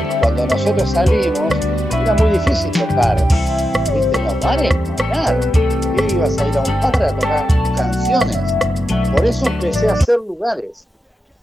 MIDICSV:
0, 0, Header, 1, 6, 480
1, 0, Start_track
1, 0, Tempo, 559180
1, 917, Time_signature, 4, 2, 24, 8
1, 8635, End_track
2, 0, Start_track
2, 0, Title_t, "Soft synth lead"
2, 0, Program_c, 0, 80
2, 0, Note_on_c, 0, 76, 110
2, 202, Note_on_c, 0, 74, 97
2, 215, Note_off_c, 0, 76, 0
2, 443, Note_on_c, 0, 72, 96
2, 455, Note_off_c, 0, 74, 0
2, 918, Note_off_c, 0, 72, 0
2, 923, Note_on_c, 0, 71, 100
2, 1291, Note_on_c, 0, 74, 96
2, 1304, Note_off_c, 0, 71, 0
2, 1638, Note_off_c, 0, 74, 0
2, 1654, Note_on_c, 0, 76, 104
2, 2331, Note_off_c, 0, 76, 0
2, 2379, Note_on_c, 0, 79, 105
2, 2852, Note_on_c, 0, 76, 107
2, 2865, Note_off_c, 0, 79, 0
2, 3323, Note_on_c, 0, 72, 94
2, 3336, Note_off_c, 0, 76, 0
2, 3797, Note_off_c, 0, 72, 0
2, 3803, Note_on_c, 0, 72, 81
2, 4246, Note_off_c, 0, 72, 0
2, 4519, Note_on_c, 0, 71, 107
2, 4741, Note_off_c, 0, 71, 0
2, 4767, Note_on_c, 0, 69, 115
2, 5687, Note_off_c, 0, 69, 0
2, 6211, Note_on_c, 0, 81, 117
2, 6683, Note_on_c, 0, 78, 103
2, 6696, Note_off_c, 0, 81, 0
2, 7159, Note_off_c, 0, 78, 0
2, 7166, Note_on_c, 0, 76, 91
2, 7607, Note_off_c, 0, 76, 0
2, 7649, Note_on_c, 0, 76, 85
2, 8088, Note_off_c, 0, 76, 0
2, 8365, Note_on_c, 0, 74, 105
2, 8583, Note_off_c, 0, 74, 0
2, 8605, Note_on_c, 0, 72, 116
2, 8635, Note_off_c, 0, 72, 0
2, 8635, End_track
3, 0, Start_track
3, 0, Title_t, "Clean electric guitar"
3, 0, Program_c, 1, 27
3, 0, Note_on_c, 1, 50, 67
3, 0, Note_on_c, 1, 55, 77
3, 0, Note_on_c, 1, 60, 74
3, 0, Note_on_c, 1, 67, 85
3, 0, Note_on_c, 1, 69, 84
3, 909, Note_off_c, 1, 50, 0
3, 912, Note_off_c, 1, 55, 0
3, 913, Note_on_c, 1, 50, 67
3, 915, Note_on_c, 1, 55, 67
3, 918, Note_off_c, 1, 60, 0
3, 921, Note_on_c, 1, 62, 74
3, 922, Note_off_c, 1, 67, 0
3, 925, Note_on_c, 1, 66, 78
3, 927, Note_off_c, 1, 69, 0
3, 930, Note_on_c, 1, 71, 75
3, 1624, Note_off_c, 1, 71, 0
3, 1634, Note_off_c, 1, 66, 0
3, 1634, Note_on_c, 1, 71, 47
3, 1635, Note_off_c, 1, 50, 0
3, 1639, Note_off_c, 1, 62, 0
3, 1644, Note_on_c, 1, 66, 46
3, 1655, Note_on_c, 1, 62, 45
3, 1670, Note_off_c, 1, 55, 0
3, 1867, Note_off_c, 1, 62, 0
3, 1869, Note_on_c, 1, 52, 66
3, 1873, Note_on_c, 1, 55, 76
3, 1875, Note_off_c, 1, 71, 0
3, 1877, Note_on_c, 1, 62, 83
3, 1879, Note_off_c, 1, 66, 0
3, 1883, Note_on_c, 1, 64, 78
3, 1886, Note_on_c, 1, 71, 82
3, 2104, Note_off_c, 1, 71, 0
3, 2113, Note_off_c, 1, 52, 0
3, 2114, Note_off_c, 1, 64, 0
3, 2115, Note_off_c, 1, 55, 0
3, 2115, Note_on_c, 1, 71, 49
3, 2117, Note_off_c, 1, 62, 0
3, 2125, Note_on_c, 1, 64, 41
3, 2134, Note_on_c, 1, 62, 42
3, 2836, Note_off_c, 1, 71, 0
3, 2837, Note_on_c, 1, 48, 72
3, 2841, Note_on_c, 1, 52, 80
3, 2843, Note_off_c, 1, 62, 0
3, 2846, Note_on_c, 1, 55, 74
3, 2846, Note_on_c, 1, 60, 74
3, 2849, Note_off_c, 1, 64, 0
3, 2852, Note_on_c, 1, 67, 84
3, 2853, Note_on_c, 1, 69, 79
3, 3550, Note_off_c, 1, 69, 0
3, 3553, Note_off_c, 1, 67, 0
3, 3554, Note_on_c, 1, 69, 53
3, 3557, Note_off_c, 1, 48, 0
3, 3559, Note_off_c, 1, 52, 0
3, 3559, Note_off_c, 1, 60, 0
3, 3561, Note_off_c, 1, 55, 0
3, 3563, Note_on_c, 1, 67, 51
3, 3569, Note_on_c, 1, 60, 41
3, 3575, Note_on_c, 1, 55, 42
3, 3787, Note_off_c, 1, 55, 0
3, 3795, Note_off_c, 1, 60, 0
3, 3795, Note_off_c, 1, 69, 0
3, 3798, Note_on_c, 1, 55, 62
3, 3800, Note_off_c, 1, 67, 0
3, 3805, Note_on_c, 1, 60, 65
3, 3812, Note_on_c, 1, 67, 63
3, 3819, Note_on_c, 1, 69, 68
3, 4264, Note_off_c, 1, 55, 0
3, 4274, Note_off_c, 1, 60, 0
3, 4275, Note_on_c, 1, 55, 57
3, 4279, Note_off_c, 1, 67, 0
3, 4285, Note_on_c, 1, 60, 58
3, 4289, Note_on_c, 1, 67, 61
3, 4293, Note_off_c, 1, 69, 0
3, 4297, Note_on_c, 1, 69, 69
3, 4749, Note_off_c, 1, 55, 0
3, 4754, Note_off_c, 1, 60, 0
3, 4754, Note_on_c, 1, 48, 67
3, 4756, Note_off_c, 1, 67, 0
3, 4756, Note_on_c, 1, 52, 68
3, 4759, Note_on_c, 1, 55, 70
3, 4764, Note_on_c, 1, 60, 74
3, 4766, Note_off_c, 1, 69, 0
3, 4767, Note_on_c, 1, 67, 87
3, 4770, Note_on_c, 1, 69, 75
3, 5472, Note_off_c, 1, 67, 0
3, 5472, Note_off_c, 1, 69, 0
3, 5474, Note_off_c, 1, 48, 0
3, 5475, Note_off_c, 1, 52, 0
3, 5475, Note_on_c, 1, 69, 62
3, 5477, Note_off_c, 1, 55, 0
3, 5477, Note_off_c, 1, 60, 0
3, 5482, Note_on_c, 1, 67, 54
3, 5487, Note_on_c, 1, 60, 49
3, 5498, Note_on_c, 1, 55, 50
3, 5707, Note_off_c, 1, 55, 0
3, 5715, Note_off_c, 1, 60, 0
3, 5715, Note_off_c, 1, 69, 0
3, 5718, Note_on_c, 1, 55, 66
3, 5719, Note_off_c, 1, 67, 0
3, 5725, Note_on_c, 1, 60, 68
3, 5736, Note_on_c, 1, 67, 76
3, 5740, Note_on_c, 1, 69, 75
3, 6183, Note_off_c, 1, 55, 0
3, 6193, Note_on_c, 1, 55, 61
3, 6194, Note_off_c, 1, 60, 0
3, 6200, Note_off_c, 1, 67, 0
3, 6205, Note_on_c, 1, 60, 61
3, 6210, Note_on_c, 1, 67, 66
3, 6212, Note_off_c, 1, 69, 0
3, 6216, Note_on_c, 1, 69, 68
3, 6423, Note_off_c, 1, 67, 0
3, 6427, Note_on_c, 1, 66, 60
3, 6434, Note_off_c, 1, 55, 0
3, 6434, Note_off_c, 1, 60, 0
3, 6437, Note_on_c, 1, 62, 62
3, 6444, Note_on_c, 1, 57, 56
3, 6445, Note_off_c, 1, 69, 0
3, 6452, Note_on_c, 1, 54, 53
3, 6459, Note_on_c, 1, 47, 50
3, 7629, Note_off_c, 1, 54, 0
3, 7633, Note_on_c, 1, 54, 65
3, 7635, Note_off_c, 1, 57, 0
3, 7639, Note_on_c, 1, 57, 59
3, 7643, Note_off_c, 1, 62, 0
3, 7646, Note_off_c, 1, 47, 0
3, 7647, Note_on_c, 1, 62, 59
3, 7651, Note_off_c, 1, 66, 0
3, 7654, Note_on_c, 1, 66, 66
3, 8106, Note_off_c, 1, 54, 0
3, 8109, Note_on_c, 1, 54, 61
3, 8113, Note_off_c, 1, 57, 0
3, 8117, Note_on_c, 1, 57, 62
3, 8122, Note_off_c, 1, 62, 0
3, 8125, Note_on_c, 1, 62, 69
3, 8129, Note_off_c, 1, 66, 0
3, 8133, Note_on_c, 1, 66, 67
3, 8579, Note_off_c, 1, 54, 0
3, 8582, Note_on_c, 1, 50, 73
3, 8594, Note_off_c, 1, 57, 0
3, 8598, Note_on_c, 1, 57, 75
3, 8604, Note_off_c, 1, 62, 0
3, 8608, Note_on_c, 1, 60, 85
3, 8615, Note_off_c, 1, 66, 0
3, 8635, Note_off_c, 1, 50, 0
3, 8635, Note_off_c, 1, 57, 0
3, 8635, Note_off_c, 1, 60, 0
3, 8635, End_track
4, 0, Start_track
4, 0, Title_t, "String machine"
4, 0, Program_c, 2, 50
4, 0, Note_on_c, 2, 50, 89
4, 0, Note_on_c, 2, 60, 76
4, 0, Note_on_c, 2, 67, 97
4, 899, Note_off_c, 2, 60, 0
4, 900, Note_off_c, 2, 50, 0
4, 900, Note_off_c, 2, 67, 0
4, 920, Note_on_c, 2, 55, 77
4, 920, Note_on_c, 2, 66, 90
4, 921, Note_on_c, 2, 59, 76
4, 1869, Note_off_c, 2, 55, 0
4, 1869, Note_off_c, 2, 59, 0
4, 1869, Note_off_c, 2, 66, 0
4, 1879, Note_on_c, 2, 52, 75
4, 1880, Note_on_c, 2, 62, 69
4, 1881, Note_on_c, 2, 67, 83
4, 2828, Note_off_c, 2, 52, 0
4, 2829, Note_off_c, 2, 62, 0
4, 2829, Note_off_c, 2, 67, 0
4, 8635, End_track
5, 0, Start_track
5, 0, Title_t, "Fingered electric bass"
5, 0, Program_c, 3, 33
5, 197, Note_on_c, 3, 38, 91
5, 389, Note_off_c, 3, 38, 0
5, 433, Note_on_c, 3, 43, 89
5, 669, Note_on_c, 3, 36, 84
5, 682, Note_off_c, 3, 43, 0
5, 912, Note_off_c, 3, 36, 0
5, 912, Note_on_c, 3, 38, 91
5, 1106, Note_off_c, 3, 38, 0
5, 1286, Note_on_c, 3, 38, 86
5, 1374, Note_off_c, 3, 38, 0
5, 1398, Note_on_c, 3, 38, 88
5, 1590, Note_off_c, 3, 38, 0
5, 1643, Note_on_c, 3, 35, 84
5, 1878, Note_off_c, 3, 35, 0
5, 1878, Note_on_c, 3, 40, 91
5, 2069, Note_off_c, 3, 40, 0
5, 2119, Note_on_c, 3, 42, 74
5, 2310, Note_off_c, 3, 42, 0
5, 2492, Note_on_c, 3, 43, 84
5, 2577, Note_off_c, 3, 43, 0
5, 2603, Note_on_c, 3, 33, 89
5, 2706, Note_off_c, 3, 33, 0
5, 2730, Note_on_c, 3, 35, 81
5, 2816, Note_off_c, 3, 35, 0
5, 2834, Note_on_c, 3, 36, 97
5, 3133, Note_off_c, 3, 36, 0
5, 3213, Note_on_c, 3, 33, 79
5, 3298, Note_off_c, 3, 33, 0
5, 3316, Note_on_c, 3, 31, 89
5, 3508, Note_off_c, 3, 31, 0
5, 3557, Note_on_c, 3, 36, 93
5, 3749, Note_off_c, 3, 36, 0
5, 3801, Note_on_c, 3, 36, 93
5, 3991, Note_off_c, 3, 36, 0
5, 4040, Note_on_c, 3, 40, 84
5, 4230, Note_off_c, 3, 40, 0
5, 4277, Note_on_c, 3, 33, 91
5, 4469, Note_off_c, 3, 33, 0
5, 4518, Note_on_c, 3, 35, 87
5, 4709, Note_off_c, 3, 35, 0
5, 4754, Note_on_c, 3, 36, 97
5, 5052, Note_off_c, 3, 36, 0
5, 5126, Note_on_c, 3, 31, 80
5, 5213, Note_off_c, 3, 31, 0
5, 5240, Note_on_c, 3, 31, 82
5, 5430, Note_off_c, 3, 31, 0
5, 5477, Note_on_c, 3, 33, 88
5, 5668, Note_off_c, 3, 33, 0
5, 5719, Note_on_c, 3, 31, 91
5, 5910, Note_off_c, 3, 31, 0
5, 5956, Note_on_c, 3, 31, 81
5, 6339, Note_off_c, 3, 31, 0
5, 6434, Note_on_c, 3, 35, 93
5, 6924, Note_off_c, 3, 35, 0
5, 7047, Note_on_c, 3, 33, 76
5, 7133, Note_off_c, 3, 33, 0
5, 7158, Note_on_c, 3, 30, 92
5, 7349, Note_off_c, 3, 30, 0
5, 7400, Note_on_c, 3, 30, 93
5, 7590, Note_off_c, 3, 30, 0
5, 7638, Note_on_c, 3, 35, 96
5, 7828, Note_off_c, 3, 35, 0
5, 7875, Note_on_c, 3, 35, 78
5, 8113, Note_off_c, 3, 35, 0
5, 8113, Note_on_c, 3, 38, 84
5, 8305, Note_off_c, 3, 38, 0
5, 8356, Note_on_c, 3, 33, 79
5, 8547, Note_off_c, 3, 33, 0
5, 8591, Note_on_c, 3, 38, 101
5, 8635, Note_off_c, 3, 38, 0
5, 8635, End_track
6, 0, Start_track
6, 0, Title_t, "Drums"
6, 90, Note_on_c, 9, 82, 49
6, 176, Note_off_c, 9, 82, 0
6, 196, Note_on_c, 9, 36, 78
6, 198, Note_on_c, 9, 37, 92
6, 202, Note_on_c, 9, 42, 45
6, 202, Note_on_c, 9, 82, 45
6, 282, Note_off_c, 9, 36, 0
6, 284, Note_off_c, 9, 37, 0
6, 288, Note_off_c, 9, 42, 0
6, 288, Note_off_c, 9, 82, 0
6, 325, Note_on_c, 9, 82, 48
6, 411, Note_off_c, 9, 82, 0
6, 426, Note_on_c, 9, 42, 61
6, 426, Note_on_c, 9, 82, 60
6, 443, Note_on_c, 9, 37, 85
6, 512, Note_off_c, 9, 42, 0
6, 512, Note_off_c, 9, 82, 0
6, 529, Note_off_c, 9, 37, 0
6, 570, Note_on_c, 9, 82, 47
6, 656, Note_off_c, 9, 82, 0
6, 678, Note_on_c, 9, 42, 65
6, 678, Note_on_c, 9, 82, 64
6, 764, Note_off_c, 9, 42, 0
6, 764, Note_off_c, 9, 82, 0
6, 810, Note_on_c, 9, 82, 54
6, 896, Note_off_c, 9, 82, 0
6, 913, Note_on_c, 9, 36, 94
6, 914, Note_on_c, 9, 42, 57
6, 914, Note_on_c, 9, 82, 61
6, 999, Note_off_c, 9, 36, 0
6, 1000, Note_off_c, 9, 42, 0
6, 1000, Note_off_c, 9, 82, 0
6, 1053, Note_on_c, 9, 82, 57
6, 1138, Note_off_c, 9, 82, 0
6, 1161, Note_on_c, 9, 42, 51
6, 1161, Note_on_c, 9, 82, 54
6, 1247, Note_off_c, 9, 42, 0
6, 1247, Note_off_c, 9, 82, 0
6, 1291, Note_on_c, 9, 82, 53
6, 1299, Note_on_c, 9, 37, 87
6, 1377, Note_off_c, 9, 82, 0
6, 1385, Note_off_c, 9, 37, 0
6, 1388, Note_on_c, 9, 42, 72
6, 1388, Note_on_c, 9, 82, 72
6, 1474, Note_off_c, 9, 42, 0
6, 1474, Note_off_c, 9, 82, 0
6, 1528, Note_on_c, 9, 82, 54
6, 1614, Note_off_c, 9, 82, 0
6, 1641, Note_on_c, 9, 42, 53
6, 1641, Note_on_c, 9, 82, 60
6, 1727, Note_off_c, 9, 42, 0
6, 1727, Note_off_c, 9, 82, 0
6, 1767, Note_on_c, 9, 82, 43
6, 1853, Note_off_c, 9, 82, 0
6, 1871, Note_on_c, 9, 42, 63
6, 1871, Note_on_c, 9, 82, 63
6, 1876, Note_on_c, 9, 36, 89
6, 1956, Note_off_c, 9, 42, 0
6, 1956, Note_off_c, 9, 82, 0
6, 1962, Note_off_c, 9, 36, 0
6, 2009, Note_on_c, 9, 82, 49
6, 2095, Note_off_c, 9, 82, 0
6, 2118, Note_on_c, 9, 36, 85
6, 2120, Note_on_c, 9, 37, 96
6, 2124, Note_on_c, 9, 42, 49
6, 2124, Note_on_c, 9, 82, 45
6, 2204, Note_off_c, 9, 36, 0
6, 2206, Note_off_c, 9, 37, 0
6, 2210, Note_off_c, 9, 42, 0
6, 2210, Note_off_c, 9, 82, 0
6, 2243, Note_on_c, 9, 82, 50
6, 2329, Note_off_c, 9, 82, 0
6, 2347, Note_on_c, 9, 42, 61
6, 2347, Note_on_c, 9, 82, 60
6, 2362, Note_on_c, 9, 38, 53
6, 2433, Note_off_c, 9, 42, 0
6, 2433, Note_off_c, 9, 82, 0
6, 2448, Note_off_c, 9, 38, 0
6, 2487, Note_on_c, 9, 48, 58
6, 2488, Note_on_c, 9, 82, 44
6, 2573, Note_off_c, 9, 48, 0
6, 2573, Note_off_c, 9, 82, 0
6, 2595, Note_on_c, 9, 45, 86
6, 2597, Note_on_c, 9, 42, 61
6, 2597, Note_on_c, 9, 82, 68
6, 2681, Note_off_c, 9, 45, 0
6, 2683, Note_off_c, 9, 42, 0
6, 2683, Note_off_c, 9, 82, 0
6, 2726, Note_on_c, 9, 43, 85
6, 2729, Note_on_c, 9, 82, 58
6, 2812, Note_off_c, 9, 43, 0
6, 2815, Note_off_c, 9, 82, 0
6, 2831, Note_on_c, 9, 49, 84
6, 2832, Note_on_c, 9, 42, 64
6, 2832, Note_on_c, 9, 82, 59
6, 2835, Note_on_c, 9, 36, 97
6, 2917, Note_off_c, 9, 49, 0
6, 2918, Note_off_c, 9, 42, 0
6, 2918, Note_off_c, 9, 82, 0
6, 2921, Note_off_c, 9, 36, 0
6, 2973, Note_on_c, 9, 82, 53
6, 3058, Note_off_c, 9, 82, 0
6, 3078, Note_on_c, 9, 42, 52
6, 3078, Note_on_c, 9, 82, 52
6, 3164, Note_off_c, 9, 42, 0
6, 3164, Note_off_c, 9, 82, 0
6, 3211, Note_on_c, 9, 82, 53
6, 3219, Note_on_c, 9, 37, 88
6, 3297, Note_off_c, 9, 82, 0
6, 3305, Note_off_c, 9, 37, 0
6, 3310, Note_on_c, 9, 42, 81
6, 3310, Note_on_c, 9, 82, 78
6, 3396, Note_off_c, 9, 42, 0
6, 3396, Note_off_c, 9, 82, 0
6, 3450, Note_on_c, 9, 82, 55
6, 3536, Note_off_c, 9, 82, 0
6, 3556, Note_on_c, 9, 37, 89
6, 3557, Note_on_c, 9, 42, 58
6, 3557, Note_on_c, 9, 82, 60
6, 3642, Note_off_c, 9, 37, 0
6, 3643, Note_off_c, 9, 42, 0
6, 3643, Note_off_c, 9, 82, 0
6, 3685, Note_on_c, 9, 82, 43
6, 3771, Note_off_c, 9, 82, 0
6, 3791, Note_on_c, 9, 42, 64
6, 3791, Note_on_c, 9, 82, 63
6, 3877, Note_off_c, 9, 42, 0
6, 3877, Note_off_c, 9, 82, 0
6, 3933, Note_on_c, 9, 82, 48
6, 4019, Note_off_c, 9, 82, 0
6, 4039, Note_on_c, 9, 36, 89
6, 4040, Note_on_c, 9, 37, 98
6, 4043, Note_on_c, 9, 42, 47
6, 4043, Note_on_c, 9, 82, 47
6, 4124, Note_off_c, 9, 36, 0
6, 4125, Note_off_c, 9, 37, 0
6, 4129, Note_off_c, 9, 42, 0
6, 4129, Note_off_c, 9, 82, 0
6, 4166, Note_on_c, 9, 82, 47
6, 4252, Note_off_c, 9, 82, 0
6, 4272, Note_on_c, 9, 42, 58
6, 4272, Note_on_c, 9, 82, 62
6, 4289, Note_on_c, 9, 37, 92
6, 4358, Note_off_c, 9, 42, 0
6, 4358, Note_off_c, 9, 82, 0
6, 4375, Note_off_c, 9, 37, 0
6, 4411, Note_on_c, 9, 82, 49
6, 4496, Note_off_c, 9, 82, 0
6, 4523, Note_on_c, 9, 42, 61
6, 4523, Note_on_c, 9, 82, 61
6, 4608, Note_off_c, 9, 42, 0
6, 4608, Note_off_c, 9, 82, 0
6, 4652, Note_on_c, 9, 82, 55
6, 4738, Note_off_c, 9, 82, 0
6, 4755, Note_on_c, 9, 36, 95
6, 4756, Note_on_c, 9, 42, 61
6, 4756, Note_on_c, 9, 82, 65
6, 4841, Note_off_c, 9, 36, 0
6, 4842, Note_off_c, 9, 42, 0
6, 4842, Note_off_c, 9, 82, 0
6, 4896, Note_on_c, 9, 82, 58
6, 4982, Note_off_c, 9, 82, 0
6, 4999, Note_on_c, 9, 42, 53
6, 4999, Note_on_c, 9, 82, 53
6, 5084, Note_off_c, 9, 42, 0
6, 5084, Note_off_c, 9, 82, 0
6, 5130, Note_on_c, 9, 82, 57
6, 5138, Note_on_c, 9, 37, 91
6, 5216, Note_off_c, 9, 82, 0
6, 5224, Note_off_c, 9, 37, 0
6, 5230, Note_on_c, 9, 42, 79
6, 5230, Note_on_c, 9, 82, 76
6, 5316, Note_off_c, 9, 42, 0
6, 5316, Note_off_c, 9, 82, 0
6, 5370, Note_on_c, 9, 82, 54
6, 5456, Note_off_c, 9, 82, 0
6, 5477, Note_on_c, 9, 42, 58
6, 5477, Note_on_c, 9, 82, 56
6, 5563, Note_off_c, 9, 42, 0
6, 5563, Note_off_c, 9, 82, 0
6, 5600, Note_on_c, 9, 82, 45
6, 5686, Note_off_c, 9, 82, 0
6, 5709, Note_on_c, 9, 42, 61
6, 5709, Note_on_c, 9, 82, 65
6, 5795, Note_off_c, 9, 42, 0
6, 5795, Note_off_c, 9, 82, 0
6, 5852, Note_on_c, 9, 82, 52
6, 5937, Note_off_c, 9, 82, 0
6, 5955, Note_on_c, 9, 36, 86
6, 5955, Note_on_c, 9, 37, 97
6, 5958, Note_on_c, 9, 42, 51
6, 5958, Note_on_c, 9, 82, 46
6, 6041, Note_off_c, 9, 36, 0
6, 6041, Note_off_c, 9, 37, 0
6, 6044, Note_off_c, 9, 42, 0
6, 6044, Note_off_c, 9, 82, 0
6, 6079, Note_on_c, 9, 82, 52
6, 6165, Note_off_c, 9, 82, 0
6, 6187, Note_on_c, 9, 42, 60
6, 6187, Note_on_c, 9, 82, 60
6, 6205, Note_on_c, 9, 37, 84
6, 6273, Note_off_c, 9, 42, 0
6, 6273, Note_off_c, 9, 82, 0
6, 6290, Note_off_c, 9, 37, 0
6, 6328, Note_on_c, 9, 82, 48
6, 6413, Note_off_c, 9, 82, 0
6, 6433, Note_on_c, 9, 36, 109
6, 6435, Note_on_c, 9, 42, 61
6, 6435, Note_on_c, 9, 82, 69
6, 6518, Note_off_c, 9, 36, 0
6, 6521, Note_off_c, 9, 42, 0
6, 6521, Note_off_c, 9, 82, 0
6, 6566, Note_on_c, 9, 82, 57
6, 6652, Note_off_c, 9, 82, 0
6, 6672, Note_on_c, 9, 42, 65
6, 6672, Note_on_c, 9, 82, 65
6, 6758, Note_off_c, 9, 42, 0
6, 6758, Note_off_c, 9, 82, 0
6, 6805, Note_on_c, 9, 82, 57
6, 6891, Note_off_c, 9, 82, 0
6, 6912, Note_on_c, 9, 42, 49
6, 6912, Note_on_c, 9, 82, 52
6, 6998, Note_off_c, 9, 42, 0
6, 6998, Note_off_c, 9, 82, 0
6, 7044, Note_on_c, 9, 82, 58
6, 7051, Note_on_c, 9, 37, 92
6, 7129, Note_off_c, 9, 82, 0
6, 7137, Note_off_c, 9, 37, 0
6, 7145, Note_on_c, 9, 42, 79
6, 7145, Note_on_c, 9, 82, 83
6, 7231, Note_off_c, 9, 42, 0
6, 7231, Note_off_c, 9, 82, 0
6, 7282, Note_on_c, 9, 82, 56
6, 7368, Note_off_c, 9, 82, 0
6, 7392, Note_on_c, 9, 37, 90
6, 7393, Note_on_c, 9, 42, 59
6, 7393, Note_on_c, 9, 82, 57
6, 7478, Note_off_c, 9, 37, 0
6, 7479, Note_off_c, 9, 42, 0
6, 7479, Note_off_c, 9, 82, 0
6, 7521, Note_on_c, 9, 82, 45
6, 7607, Note_off_c, 9, 82, 0
6, 7628, Note_on_c, 9, 42, 61
6, 7628, Note_on_c, 9, 82, 62
6, 7713, Note_off_c, 9, 42, 0
6, 7713, Note_off_c, 9, 82, 0
6, 7766, Note_on_c, 9, 82, 49
6, 7852, Note_off_c, 9, 82, 0
6, 7874, Note_on_c, 9, 36, 80
6, 7874, Note_on_c, 9, 37, 95
6, 7878, Note_on_c, 9, 42, 45
6, 7878, Note_on_c, 9, 82, 50
6, 7959, Note_off_c, 9, 36, 0
6, 7960, Note_off_c, 9, 37, 0
6, 7964, Note_off_c, 9, 42, 0
6, 7964, Note_off_c, 9, 82, 0
6, 8000, Note_on_c, 9, 82, 49
6, 8086, Note_off_c, 9, 82, 0
6, 8107, Note_on_c, 9, 42, 58
6, 8107, Note_on_c, 9, 82, 63
6, 8125, Note_on_c, 9, 37, 86
6, 8193, Note_off_c, 9, 42, 0
6, 8193, Note_off_c, 9, 82, 0
6, 8210, Note_off_c, 9, 37, 0
6, 8248, Note_on_c, 9, 82, 51
6, 8334, Note_off_c, 9, 82, 0
6, 8356, Note_on_c, 9, 42, 68
6, 8356, Note_on_c, 9, 82, 66
6, 8442, Note_off_c, 9, 42, 0
6, 8442, Note_off_c, 9, 82, 0
6, 8485, Note_on_c, 9, 82, 54
6, 8571, Note_off_c, 9, 82, 0
6, 8590, Note_on_c, 9, 36, 94
6, 8590, Note_on_c, 9, 42, 68
6, 8590, Note_on_c, 9, 82, 62
6, 8635, Note_off_c, 9, 36, 0
6, 8635, Note_off_c, 9, 42, 0
6, 8635, Note_off_c, 9, 82, 0
6, 8635, End_track
0, 0, End_of_file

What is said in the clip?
cuando nosotros salimos, era muy difícil tocar, ¿viste? En los bares, ni hablar. ¿Qué ibas a ir a un bar a tocar canciones? Por eso empecé a hacer lugares.